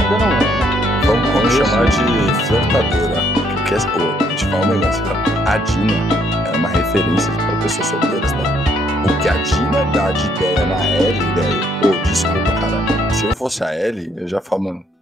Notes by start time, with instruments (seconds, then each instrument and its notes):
Already playing: clean electric guitar G2 G3 B3 F#4
0.00 picked electric bass G2, clean electric guitar A4 B4, trumpet B4
0.19 picked electric bass G1, clean electric guitar D3 F#4 A4, kick, snare, closed hi-hat
0.31 clean electric guitar C#5
0.40 trumpet C#5, clean electric guitar D5, snare, closed hi-hat
0.44 clean electric guitar B3
0.61 picked electric bass G1, clean electric guitar F#4 A4, trumpet B4, kick, closed hi-hat
0.72 clean electric guitar B4
0.82 clean electric guitar G2 B3 B4, trumpet A4, closed hi-hat
1.03 picked electric bass G1, clean electric guitar G2 B3 D5, trumpet G4, kick, snare
1.14 clean electric guitar B4
1.23 clean electric guitar E4 D5, snare
1.35 snare
1.44 picked electric bass G1, clean electric guitar B3 A4, snare
1.55 clean electric guitar D5
1.65 picked electric bass G1, clean electric guitar G3 E4 B4, high tom
1.76 high tom
1.87 picked electric bass D2, clean electric guitar D5, kick, mid tom
1.91 clean electric guitar E4
1.98 clean electric guitar A4
2.07 picked electric bass G1, clean electric guitar B4, mid tom
2.13 clean electric guitar D3 E4
2.19 mid tom
2.28 clean electric guitar A4, mid tom
2.34 clean electric guitar B3
2.39 clean electric guitar C#5
2.49 picked electric bass D2, clean electric guitar B4, floor tom
2.54 clean electric guitar D4
2.62 clean electric guitar E4, floor tom
2.70 clean electric guitar G2 C#5, floor tom
2.74 clean electric guitar B3
2.81 clean electric guitar D5
2.92 picked electric bass G1, clean electric guitar G2 F#4 F#5, kick, closed hi-hat
3.13 picked electric bass G1, clean electric guitar B4 D5, closed hi-hat
3.35 clean electric guitar B3 B4, snare, closed hi-hat
3.45 clean electric guitar G4
3.56 clean electric guitar G3 F#4 A4, closed hi-hat
3.77 clean electric guitar B3 G4, closed hi-hat
3.88 clean electric guitar A4
3.99 clean electric guitar D3 B4 D5, closed hi-hat
4.20 clean electric guitar E5, snare, closed hi-hat
4.30 clean electric guitar D5
4.41 picked electric bass G2, clean electric guitar C#5, kick, closed hi-hat
4.52 clean electric guitar B4
4.62 clean electric guitar G2 E5, closed hi-hat
4.72 clean electric guitar D5
4.82 picked electric bass A1, clean electric guitar A2 E5, kick, closed hi-hat
4.86 clean electric guitar E4
4.94 clean electric guitar B4
5.05 clean electric guitar G4, snare, closed hi-hat
5.15 clean electric guitar A4
5.25 picked electric bass A1, clean electric guitar C#4 C#5, snare, closed hi-hat
5.36 clean electric guitar E5
5.46 picked electric bass A1, clean electric guitar A3 E4 C#5, kick, closed hi-hat
5.67 picked electric bass A1, clean electric guitar C#4 A4, kick, closed hi-hat
5.88 clean electric guitar E3 G4 C#5, snare, closed hi-hat
5.99 clean electric guitar A4
6.10 clean electric guitar E4 E5, snare, closed hi-hat
6.21 clean electric guitar C#5
6.32 clean electric guitar C#4 E5, closed hi-hat
6.54 clean electric guitar A2 E4 C#5, closed hi-hat
6.74 picked electric bass A1, clean electric guitar A2 E4 E5, kick, closed hi-hat
6.95 picked electric bass A1, clean electric guitar G4 C#5, closed hi-hat
7.17 clean electric guitar C#4 A4, snare, closed hi-hat
7.28 clean electric guitar G4
7.38 clean electric guitar A3 D4 A4, closed hi-hat
7.50 clean electric guitar E4
7.60 clean electric guitar B3 G4, closed hi-hat
7.70 clean electric guitar C#4 A4
7.80 clean electric guitar E3 G4 B4, snare, closed hi-hat
8.02 clean electric guitar A2 E5, snare, closed hi-hat
8.12 clean electric guitar D5
8.22 picked electric bass C#2, clean electric guitar B2 C#5, kick, closed hi-hat
8.33 clean electric guitar B4
8.45 clean electric guitar C#3 E5, closed hi-hat
8.55 clean electric guitar C#5
8.66 picked electric bass D2, clean electric guitar D3 F#4 D5, kick, closed hi-hat
8.76 clean electric guitar B4
8.88 clean electric guitar A4, closed hi-hat
8.97 clean electric guitar A4
9.08 picked electric bass D2, clean electric guitar C#5, snare, closed hi-hat
9.12 clean electric guitar B3
9.20 clean electric guitar C#4 E5
9.30 picked electric bass D2, clean electric guitar A3 F#4 C#5, kick, closed hi-hat
9.51 picked electric bass D2, clean electric guitar A4, kick, snare, closed hi-hat
9.56 clean electric guitar C#4
9.72 clean electric guitar A2 C#5, closed hi-hat
9.77 clean electric guitar A4
9.84 clean electric guitar A4
9.94 clean electric guitar E5, snare, closed hi-hat
9.98 clean electric guitar F#4
10.05 clean electric guitar C#5
10.15 clean electric guitar D5, closed hi-hat
10.19 clean electric guitar C#4
10.35 clean electric guitar D3 F#4 B4, closed hi-hat
10.57 picked electric bass G1, clean electric guitar G2 G3 F#5, kick, closed hi-hat
10.61 clean electric guitar B3 F#4 B4
10.78 picked electric bass G1, clean electric guitar B4 D5, closed hi-hat
10.99 clean electric guitar B4, snare, closed hi-hat
11.04 clean electric guitar B3
11.10 clean electric guitar G4
11.20 clean electric guitar G3 F#4 A4, closed hi-hat
11.42 clean electric guitar B3 G4, snare, closed hi-hat
11.51 clean electric guitar A4
11.62 clean electric guitar D3 B4 D5, closed hi-hat
11.83 clean electric guitar F#4 E5, snare, closed hi-hat
11.93 clean electric guitar D5
12.03 picked electric bass E2, clean electric guitar C#5, kick, closed hi-hat
12.08 clean electric guitar B3
12.14 clean electric guitar B4
12.25 clean electric guitar E5, closed hi-hat
12.29 clean electric guitar G2 F#4
12.35 clean electric guitar D5
12.45 picked electric bass A1, clean electric guitar A2 E5, kick, closed hi-hat
12.50 clean electric guitar D4
12.57 clean electric guitar B4
12.61 clean electric guitar E4
12.69 clean electric guitar G4, closed hi-hat
12.79 clean electric guitar A4
12.87 picked electric bass A1, clean electric guitar C#5, snare, closed hi-hat
12.92 clean electric guitar C#4
12.99 clean electric guitar E5
13.09 picked electric bass A1, clean electric guitar A3 E4 C#5, kick, closed hi-hat
13.30 clean electric guitar A4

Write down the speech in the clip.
ainda não é, né? Vamos, No vamos começo- chamar de flertadora. Porque o que é. ô, eu te falo um negócio, cara. A Dina é uma referência pra pessoas solteiras, tá? O que a Dina dá de ideia na Ellie, velho. Ô, desculpa, cara. Se eu fosse a Ellie, eu já falo, mano,